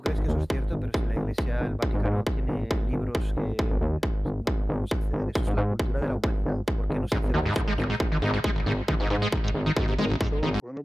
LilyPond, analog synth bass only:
\new Staff \with { instrumentName = "Analog synth bass" } { \clef bass \time 4/4 \key dis \phrygian \tempo 4 = 136 r16 gis,,16 dis,16 r8. gis,,16 r8. gis,,16 r8. gis,,16 r16 | r16 gis,16 gis,16 r8. gis,,16 r8. gis,,16 r8. gis,,16 r16 | r16 gis,,16 dis,16 r8. gis,,16 r8. gis,,16 r8. gis,,16 r16 | r16 gis,16 gis,16 r8. gis,,16 r8. gis,,16 r8. gis,,16 r16 |
r16 gis,,16 dis,16 r8. gis,,16 r8. gis,,16 r8. gis,,16 r16 | r16 gis,16 gis,16 r8. gis,,16 r8. gis,,16 r8. gis,,16 r16 | }